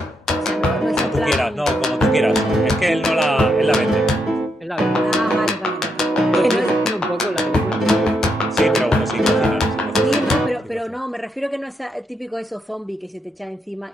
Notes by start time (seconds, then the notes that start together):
0.29 F#3 B3 D#4 B4, cajon bass, cajon slap, clap
0.46 F#3 B3 D#4 B4, clap
0.63 B2 D#3 F#3 B3 D#4 B4, cajon bass
0.81 F#3 B3 D#4 B4
0.97 F#3 B3 D#4 B4, cajon slap, clap
1.15 F#3 B3 D#4 B4, cajon bass
1.32 muted nylon-string guitar stroke, cajon bass, cajon slap, clap
1.50 cajon slap
1.67 F#3 B3 D#4 B4, cajon bass, cajon slap, clap
1.84 F#3 B3 D#4 B4, clap
2.01 A2 E3 A3 C4 E4 A4, muted nylon-string guitar stroke, cajon bass
2.28 E3 A3 C4 E4
2.32 E3 A3 C4 E4 A4, cajon slap, clap
2.37 A2 E3 A3 C4 E4
2.44 E3 A3 C4 E4 A4
2.49 A3 C4 E4 A4, cajon bass
2.53 A2 E3 A3 C4 E4 A4
2.70 A2 E3 A3 C4 E4, muted nylon-string guitar stroke, cajon bass, clap
2.88 A3 C4 E4 A4, cajon slap
3.04 A3 C4 E4 A4, muted nylon-string guitar stroke, cajon slap, clap
3.22 A3 C4 E4, clap
3.39 A2 E3 A3 C4 E4 A4, muted nylon-string guitar stroke, cajon bass
3.61 E3 A3 C4 E4
3.65 E3 A3 C4 E4
3.70 E3 A3 C4 E4, cajon slap
3.74 A2 E3 A3 C4 E4 A4, clap
3.78 E3 C4 E4 A4
3.83 E3 A3 C4 E4 A4
3.87 E3 A3 C4 E4 A4
3.91 A2 E3 A3 C4 E4 A4, cajon bass, cajon slap
4.08 A2 E3 A3 C4 E4, muted nylon-string guitar stroke, cajon bass, clap
4.26 A3 C4 E4 A4
4.78 B2 D#3 F#3 B3 D#4 F#4 B4
4.95 F#3 B3 D#4 B4
5.13 F#3 B3 D#4 F#4 B4, clap
5.22 F#3 B3 D#4 F#4
5.27 F#3 B3 D#4 F#4 B4
5.31 B2 F#3 B3 D#4 F#4
5.47 muted nylon-string guitar stroke, clap
5.66 B3 D#4 F#4
5.82 F#3 B3 D#4 F#4, clap
5.99 F#3 B3 D#4 B4, clap
6.16 B2 D#3 F#3 B3 D#4 F#4 B4
6.34 F#3 B3 D#4 B4
6.51 F#3 B3 D#4 F#4 B4, clap
6.59 F#3 B3 D#4 F#4
6.64 F#3 B3 D#4 F#4
6.68 B2 F#3 B3 D#4 F#4 B4
6.85 muted nylon-string guitar stroke, clap
7.03 B3 D#4 F#4
7.20 F#3 B3 D#4 F#4, clap
7.37 F#3 B3 D#4 B4, clap
7.54 A2 E3 A3 C4 E4, muted nylon-string guitar stroke, cajon bass
7.72 A3 C4 E4
7.80 E3 A3 C4 E4 A4
7.85 E3 A3 C4 E4 A4
7.89 A2 E3 A3 C4 E4 A4, muted nylon-string guitar stroke, cajon slap, clap
8.06 A3 C4 E4 A4, cajon bass, cajon slap
8.23 A2 E3 A3 C4 E4, muted nylon-string guitar stroke, cajon bass, cajon slap, clap
8.41 A3 C4 E4
8.57 A2 E3 A3 C4 E4 A4, muted nylon-string guitar stroke, cajon slap, clap
8.75 A3 C4 E4 A4, clap
8.92 A2 E3 A3 C4 E4, muted nylon-string guitar stroke, cajon bass
9.10 A3 C4 E4
9.17 E3 A3 C4 E4 A4
9.22 E3 A3 C4 E4 A4
9.27 A2 E3 A3 C4 E4 A4, muted nylon-string guitar stroke, cajon slap, clap
9.43 A3 C4 E4 A4, cajon bass
9.61 A2 E3 A3 C4 E4, muted nylon-string guitar stroke, cajon bass, cajon slap, clap
9.79 A3 C4 E4
9.95 A2 E3 A3 C4 E4 A4, muted nylon-string guitar stroke, cajon slap, clap
10.13 A3 C4 E4 A4, clap
10.17 D#3 F#3 B3 D#4 F#4
10.21 D#3 F#3 B3 D#4 F#4 B4
10.25 F#3 B3 D#4 F#4 B4
10.30 B2 D#3 F#3 B3 D#4 F#4 B4, cajon bass, clap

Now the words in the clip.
O sea, no, no es Como tú plan... quieras, no, como tú quieras. Es que él no la, él la vende. Él la vende. Ah, vale, vale, vale. pero Que sí no es- cocina un poco en la película. Hace Sí, pero bueno, sí cocina, sí cocina. Sí, no, pero, Sí pero cocina. no, me refiero que no es eh, típico eso zombie que se te echa encima